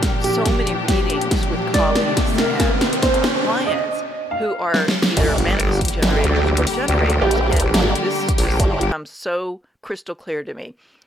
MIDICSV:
0, 0, Header, 1, 9, 480
1, 0, Start_track
1, 0, Key_signature, -2, "minor"
1, 0, Tempo, 428571
1, 29, Time_signature, 4, 2, 24, 8
1, 9993, End_track
2, 0, Start_track
2, 0, Title_t, "Grand piano"
2, 0, Program_c, 0, 0
2, 0, Note_on_c, 0, 70, 86
2, 181, Note_off_c, 0, 70, 0
2, 269, Note_on_c, 0, 67, 91
2, 901, Note_off_c, 0, 67, 0
2, 988, Note_on_c, 0, 67, 86
2, 1861, Note_off_c, 0, 67, 0
2, 1948, Note_on_c, 0, 74, 98
2, 2581, Note_off_c, 0, 74, 0
2, 2667, Note_on_c, 0, 70, 91
2, 3301, Note_off_c, 0, 70, 0
2, 3387, Note_on_c, 0, 72, 95
2, 4020, Note_off_c, 0, 72, 0
2, 4107, Note_on_c, 0, 75, 91
2, 4740, Note_off_c, 0, 75, 0
2, 4828, Note_on_c, 0, 77, 92
2, 5701, Note_off_c, 0, 77, 0
2, 9993, End_track
3, 0, Start_track
3, 0, Title_t, "Synth stab"
3, 0, Program_c, 1, 62
3, 7118, Note_on_c, 1, 67, 98
3, 7119, Note_on_c, 1, 55, 86
3, 7119, Note_on_c, 1, 62, 80
3, 7252, Note_off_c, 1, 55, 0
3, 7252, Note_off_c, 1, 62, 0
3, 7252, Note_off_c, 1, 67, 0
3, 8078, Note_on_c, 1, 55, 106
3, 8078, Note_on_c, 1, 62, 98
3, 8078, Note_on_c, 1, 67, 119
3, 9993, Note_off_c, 1, 55, 0
3, 9993, Note_off_c, 1, 62, 0
3, 9993, Note_off_c, 1, 67, 0
3, 9993, End_track
4, 0, Start_track
4, 0, Title_t, "String section"
4, 0, Program_c, 2, 48
4, 0, Note_on_c, 2, 46, 76
4, 0, Note_on_c, 2, 53, 65
4, 0, Note_on_c, 2, 62, 72
4, 0, Note_on_c, 2, 67, 85
4, 1910, Note_off_c, 2, 46, 0
4, 1910, Note_off_c, 2, 53, 0
4, 1948, Note_on_c, 2, 48, 80
4, 1949, Note_on_c, 2, 51, 74
4, 3824, Note_off_c, 2, 62, 0
4, 3824, Note_off_c, 2, 67, 0
4, 3849, Note_off_c, 2, 48, 0
4, 3850, Note_off_c, 2, 51, 0
4, 5788, Note_on_c, 2, 50, 77
4, 5789, Note_on_c, 2, 55, 70
4, 5789, Note_on_c, 2, 58, 70
4, 5789, Note_on_c, 2, 67, 89
4, 9993, Note_off_c, 2, 50, 0
4, 9993, Note_off_c, 2, 55, 0
4, 9993, Note_off_c, 2, 58, 0
4, 9993, Note_off_c, 2, 67, 0
4, 9993, End_track
5, 0, Start_track
5, 0, Title_t, "Wobble bass"
5, 0, Program_c, 3, 39
5, 6029, Note_on_c, 3, 31, 95
5, 6491, Note_off_c, 3, 31, 0
5, 6988, Note_on_c, 3, 38, 96
5, 7451, Note_off_c, 3, 38, 0
5, 7708, Note_on_c, 3, 38, 100
5, 8058, Note_off_c, 3, 38, 0
5, 8559, Note_on_c, 3, 34, 88
5, 8651, Note_off_c, 3, 34, 0
5, 9388, Note_on_c, 3, 34, 96
5, 9611, Note_off_c, 3, 34, 0
5, 9869, Note_on_c, 3, 31, 93
5, 9993, Note_off_c, 3, 31, 0
5, 9993, End_track
6, 0, Start_track
6, 0, Title_t, "Wobble bass"
6, 0, Program_c, 4, 39
6, 5790, Note_on_c, 4, 31, 94
6, 6012, Note_off_c, 4, 31, 0
6, 6749, Note_on_c, 4, 32, 100
6, 6971, Note_off_c, 4, 32, 0
6, 8079, Note_on_c, 4, 34, 98
6, 8411, Note_off_c, 4, 34, 0
6, 8429, Note_on_c, 4, 38, 98
6, 8539, Note_off_c, 4, 38, 0
6, 8668, Note_on_c, 4, 32, 94
6, 8891, Note_off_c, 4, 32, 0
6, 9629, Note_on_c, 4, 31, 98
6, 9851, Note_off_c, 4, 31, 0
6, 9993, End_track
7, 0, Start_track
7, 0, Title_t, "Impact"
7, 0, Program_c, 5, 103
7, 5789, Note_on_c, 5, 60, 78
7, 7709, Note_off_c, 5, 60, 0
7, 9993, End_track
8, 0, Start_track
8, 0, Title_t, "Riser"
8, 0, Program_c, 6, 103
8, 0, Note_on_c, 6, 60, 77
8, 3869, Note_off_c, 6, 60, 0
8, 9993, End_track
9, 0, Start_track
9, 0, Title_t, "Drums"
9, 29, Note_on_c, 9, 36, 93
9, 29, Note_on_c, 9, 38, 58
9, 29, Note_on_c, 9, 42, 78
9, 141, Note_off_c, 9, 36, 0
9, 141, Note_off_c, 9, 38, 0
9, 141, Note_off_c, 9, 42, 0
9, 270, Note_on_c, 9, 42, 52
9, 382, Note_off_c, 9, 42, 0
9, 509, Note_on_c, 9, 36, 92
9, 510, Note_on_c, 9, 38, 57
9, 510, Note_on_c, 9, 42, 78
9, 621, Note_off_c, 9, 36, 0
9, 622, Note_off_c, 9, 38, 0
9, 622, Note_off_c, 9, 42, 0
9, 750, Note_on_c, 9, 42, 52
9, 862, Note_off_c, 9, 42, 0
9, 989, Note_on_c, 9, 36, 98
9, 990, Note_on_c, 9, 38, 69
9, 990, Note_on_c, 9, 42, 83
9, 1101, Note_off_c, 9, 36, 0
9, 1102, Note_off_c, 9, 38, 0
9, 1102, Note_off_c, 9, 42, 0
9, 1230, Note_on_c, 9, 42, 54
9, 1342, Note_off_c, 9, 42, 0
9, 1360, Note_on_c, 9, 42, 63
9, 1469, Note_off_c, 9, 42, 0
9, 1469, Note_on_c, 9, 36, 99
9, 1469, Note_on_c, 9, 38, 68
9, 1469, Note_on_c, 9, 42, 76
9, 1581, Note_off_c, 9, 36, 0
9, 1581, Note_off_c, 9, 38, 0
9, 1581, Note_off_c, 9, 42, 0
9, 1600, Note_on_c, 9, 42, 36
9, 1712, Note_off_c, 9, 42, 0
9, 1949, Note_on_c, 9, 36, 96
9, 1950, Note_on_c, 9, 38, 70
9, 1950, Note_on_c, 9, 42, 76
9, 2061, Note_off_c, 9, 36, 0
9, 2062, Note_off_c, 9, 38, 0
9, 2062, Note_off_c, 9, 42, 0
9, 2190, Note_on_c, 9, 38, 73
9, 2190, Note_on_c, 9, 42, 51
9, 2302, Note_off_c, 9, 38, 0
9, 2302, Note_off_c, 9, 42, 0
9, 2429, Note_on_c, 9, 36, 96
9, 2429, Note_on_c, 9, 38, 75
9, 2429, Note_on_c, 9, 42, 79
9, 2541, Note_off_c, 9, 36, 0
9, 2541, Note_off_c, 9, 38, 0
9, 2541, Note_off_c, 9, 42, 0
9, 2669, Note_on_c, 9, 38, 81
9, 2669, Note_on_c, 9, 42, 53
9, 2781, Note_off_c, 9, 38, 0
9, 2781, Note_off_c, 9, 42, 0
9, 2909, Note_on_c, 9, 36, 101
9, 2909, Note_on_c, 9, 38, 84
9, 2909, Note_on_c, 9, 42, 86
9, 3021, Note_off_c, 9, 36, 0
9, 3021, Note_off_c, 9, 38, 0
9, 3021, Note_off_c, 9, 42, 0
9, 3149, Note_on_c, 9, 38, 84
9, 3149, Note_on_c, 9, 42, 53
9, 3261, Note_off_c, 9, 38, 0
9, 3261, Note_off_c, 9, 42, 0
9, 3279, Note_on_c, 9, 42, 61
9, 3388, Note_off_c, 9, 42, 0
9, 3388, Note_on_c, 9, 36, 96
9, 3388, Note_on_c, 9, 38, 88
9, 3388, Note_on_c, 9, 42, 78
9, 3500, Note_off_c, 9, 36, 0
9, 3500, Note_off_c, 9, 38, 0
9, 3500, Note_off_c, 9, 42, 0
9, 3519, Note_on_c, 9, 42, 37
9, 3627, Note_on_c, 9, 38, 88
9, 3631, Note_off_c, 9, 42, 0
9, 3739, Note_off_c, 9, 38, 0
9, 5309, Note_on_c, 9, 38, 69
9, 5421, Note_off_c, 9, 38, 0
9, 5468, Note_on_c, 9, 38, 83
9, 5580, Note_off_c, 9, 38, 0
9, 5628, Note_on_c, 9, 38, 105
9, 5740, Note_off_c, 9, 38, 0
9, 5788, Note_on_c, 9, 42, 83
9, 5788, Note_on_c, 9, 49, 108
9, 5789, Note_on_c, 9, 36, 115
9, 5900, Note_off_c, 9, 42, 0
9, 5900, Note_off_c, 9, 49, 0
9, 5901, Note_off_c, 9, 36, 0
9, 6028, Note_on_c, 9, 42, 55
9, 6140, Note_off_c, 9, 42, 0
9, 6268, Note_on_c, 9, 42, 80
9, 6380, Note_off_c, 9, 42, 0
9, 6509, Note_on_c, 9, 36, 65
9, 6509, Note_on_c, 9, 42, 53
9, 6552, Note_off_c, 9, 42, 0
9, 6552, Note_on_c, 9, 42, 68
9, 6589, Note_off_c, 9, 42, 0
9, 6589, Note_on_c, 9, 42, 84
9, 6621, Note_off_c, 9, 36, 0
9, 6701, Note_off_c, 9, 42, 0
9, 6748, Note_on_c, 9, 38, 127
9, 6748, Note_on_c, 9, 42, 85
9, 6860, Note_off_c, 9, 38, 0
9, 6860, Note_off_c, 9, 42, 0
9, 6988, Note_on_c, 9, 42, 59
9, 7100, Note_off_c, 9, 42, 0
9, 7358, Note_on_c, 9, 42, 83
9, 7468, Note_on_c, 9, 46, 98
9, 7470, Note_off_c, 9, 42, 0
9, 7580, Note_off_c, 9, 46, 0
9, 7708, Note_on_c, 9, 42, 83
9, 7820, Note_off_c, 9, 42, 0
9, 7948, Note_on_c, 9, 42, 53
9, 8060, Note_off_c, 9, 42, 0
9, 8188, Note_on_c, 9, 42, 83
9, 8300, Note_off_c, 9, 42, 0
9, 8428, Note_on_c, 9, 42, 54
9, 8429, Note_on_c, 9, 36, 62
9, 8472, Note_off_c, 9, 42, 0
9, 8472, Note_on_c, 9, 42, 69
9, 8508, Note_off_c, 9, 42, 0
9, 8508, Note_on_c, 9, 42, 84
9, 8541, Note_off_c, 9, 36, 0
9, 8620, Note_off_c, 9, 42, 0
9, 8669, Note_on_c, 9, 38, 127
9, 8669, Note_on_c, 9, 42, 86
9, 8781, Note_off_c, 9, 38, 0
9, 8781, Note_off_c, 9, 42, 0
9, 8909, Note_on_c, 9, 42, 57
9, 9021, Note_off_c, 9, 42, 0
9, 9280, Note_on_c, 9, 36, 109
9, 9280, Note_on_c, 9, 42, 85
9, 9388, Note_on_c, 9, 46, 99
9, 9392, Note_off_c, 9, 36, 0
9, 9392, Note_off_c, 9, 42, 0
9, 9500, Note_off_c, 9, 46, 0
9, 9628, Note_on_c, 9, 42, 81
9, 9629, Note_on_c, 9, 36, 120
9, 9740, Note_off_c, 9, 42, 0
9, 9741, Note_off_c, 9, 36, 0
9, 9869, Note_on_c, 9, 42, 53
9, 9981, Note_off_c, 9, 42, 0
9, 9993, End_track
0, 0, End_of_file